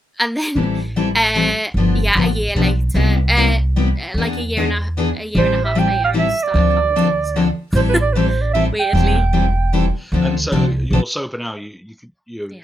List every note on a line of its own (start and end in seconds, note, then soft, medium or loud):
0.55 1.52 A1 medium
0.55 0.77 E3 medium
0.55 0.77 G3 medium
0.55 0.78 C4 medium
0.55 0.78 E4 medium
0.55 0.78 A4 medium
0.96 1.07 E3 medium
0.96 1.07 G3 medium
0.96 1.08 C4 medium
0.96 1.08 E4 medium
0.96 1.08 A4 medium
1.35 1.47 E3 medium
1.35 1.47 G3 medium
1.35 1.47 C4 medium
1.35 1.47 E4 medium
1.35 1.47 A4 medium
1.74 2.07 G1 medium
1.74 1.98 D3 medium
1.74 1.98 F3 medium
1.74 1.98 B3 medium
1.74 1.98 D4 medium
1.74 1.98 G4 medium
2.15 2.50 A1 medium
2.15 2.28 D3 medium
2.15 2.28 F3 medium
2.15 2.28 B3 medium
2.15 2.28 D4 medium
2.15 2.28 G4 medium
2.55 2.89 B1 medium
2.55 2.67 D3 medium
2.55 2.67 F3 medium
2.55 2.67 B3 medium
2.55 2.68 D4 medium
2.55 2.68 G4 medium
2.94 3.91 C2 medium
2.94 3.17 C3 medium
2.94 3.17 G3 medium
2.94 3.17 B3 medium
2.94 3.17 E4 medium
2.94 3.17 G4 medium
3.37 3.48 C3 medium
3.37 3.48 G3 medium
3.37 3.48 B3 medium
3.37 3.48 E4 medium
3.37 3.48 G4 medium
3.76 3.87 C3 medium
3.76 3.87 G3 medium
3.76 3.88 B3 medium
3.76 3.88 E4 medium
3.76 3.88 G4 medium
4.14 5.11 E2 medium
4.14 4.38 E3 medium
4.14 4.38 B3 medium
4.14 4.38 D4 medium
4.14 4.38 G#4 medium
4.57 4.68 E3 medium
4.57 4.68 B3 medium
4.57 4.68 D4 medium
4.57 4.68 G#4 medium
4.97 5.08 E3 medium
4.97 5.08 B3 medium
4.97 5.08 D4 medium
4.97 5.08 G#4 medium
5.35 6.31 A1 medium
5.35 5.57 E3 medium
5.35 5.57 G3 medium
5.35 5.58 C4 medium
5.35 5.58 E4 medium
5.35 5.58 A4 medium
5.35 5.60 C5 medium
5.65 5.80 E5 medium
5.75 5.87 E3 medium
5.75 5.87 G3 medium
5.75 5.87 C4 medium
5.75 5.87 E4 medium
5.75 5.87 A4 medium
5.75 6.02 G5 loud
6.04 6.10 F5 medium
6.13 6.26 E3 medium
6.13 6.26 G3 medium
6.13 6.26 C4 medium
6.13 6.26 E4 medium
6.13 6.26 A4 medium
6.19 6.45 E5 loud
6.43 7.61 D5 loud
6.54 7.50 D2 medium
6.54 6.77 D3 medium
6.54 6.77 F3 medium
6.54 6.76 C4 medium
6.54 6.77 D4 medium
6.54 6.77 A4 medium
6.96 7.07 D3 medium
6.96 7.07 F3 medium
6.96 7.07 C4 medium
6.96 7.07 D4 medium
6.96 7.07 A4 loud
7.36 7.46 D3 medium
7.36 7.46 F3 medium
7.36 7.47 C4 medium
7.36 7.47 D4 medium
7.36 7.47 A4 medium
7.73 8.69 A1 loud
7.73 7.96 E3 medium
7.73 7.96 G3 medium
7.73 7.96 C4 medium
7.73 7.97 E4 medium
7.73 7.97 A4 medium
7.73 7.81 C5 medium
7.89 7.95 B4 medium
8.02 8.14 D5 medium
8.13 8.26 E3 medium
8.13 8.26 G3 medium
8.13 8.26 C4 medium
8.13 8.27 E4 medium
8.13 8.26 A4 medium
8.13 8.19 B4 medium
8.17 8.28 C5 medium
8.28 8.43 C5 medium
8.41 8.53 D5 medium
8.54 8.65 E3 medium
8.54 8.65 G3 medium
8.54 8.66 C4 medium
8.54 8.65 E4 loud
8.54 8.66 A4 medium
8.54 8.65 E5 medium
8.80 9.94 G5 medium
8.93 9.88 E1 medium
8.93 9.15 E3 medium
8.93 9.15 G3 medium
8.93 9.15 C4 medium
8.93 9.15 E4 medium
8.93 9.15 A4 medium
9.33 9.44 E3 medium
9.33 9.44 G3 medium
9.33 9.44 C4 medium
9.33 9.45 E4 medium
9.33 9.45 A4 medium
9.73 9.84 E3 medium
9.73 9.84 G3 medium
9.73 9.84 C4 medium
9.73 9.84 E4 medium
9.73 9.85 A4 medium
10.12 10.44 D2 medium
10.12 10.34 D3 medium
10.12 10.34 F3 medium
10.12 10.34 C4 medium
10.12 10.35 D4 medium
10.12 10.35 A4 medium
10.52 10.86 C2 medium
10.52 10.63 D3 medium
10.52 10.63 F3 medium
10.52 10.64 C4 medium
10.52 10.64 D4 medium
10.52 10.64 A4 loud
10.91 11.04 B1 medium
10.91 11.04 D3 medium
10.91 11.04 F3 medium
10.91 11.04 C4 medium
10.91 11.04 D4 medium
10.91 11.04 A4 medium